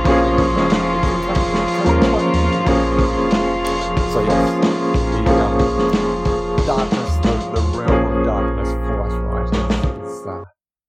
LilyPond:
<<
  \new Staff \with { instrumentName = "Upright piano" } { \time 4/4 \key bes \minor \tempo 4 = 92 <f bes des' aes'>2~ <f bes des' aes'>8 r16 <f bes des' bes'>4~ <f bes des' bes'>16 | <f bes des' aes'>2~ <f bes des' aes'>8 <f bes des' aes'>4. | <f bes des' aes'>2~ <f bes des' aes'>8 r4. | <f bes des' aes'>1 | }
  \new Staff \with { instrumentName = "String section" } { \time 4/4 \key bes \minor <f f'>1~ | <f f'>1~ | <f f'>1 | r1 | }
  \new Staff \with { instrumentName = "Sub bass" } { \clef bass \time 4/4 \key bes \minor bes,,8. f,,4.~ f,,16 r16 ees,16 bes,,16 r16 ees,16 r16 | bes,,8. f,,4.~ f,,16 aes,,16 r8. bes,,8 | bes,,8. f,,4.~ f,,16 r16 ees,16 bes,,16 r16 ees,16 r16 | bes,,2. r4 | }
  \new DrumStaff \with { instrumentName = "Drums" } \drummode { \time 4/4 <hho bd>8 <hho bd>16 sn16 <hho sn>8 <hho bd>8 <hho bd>16 sn16 hho16 hh16 <hho sn>16 hh16 hho16 hh16 | <hho bd>8 <hho bd>8 <hho sn>8 hho16 hh16 <hho bd>8 hho16 hh16 <hho sn>8 <hho bd>16 hh16 | <hho bd>8 <hho bd>16 sn16 <hho sn>8 <hho bd>8 <hho bd>16 sn16 <hho sn>16 hh16 <hho sn>16 hh16 hho16 hh16 | bd4 r4 r8 sn16 sn16 bd4 | }
>>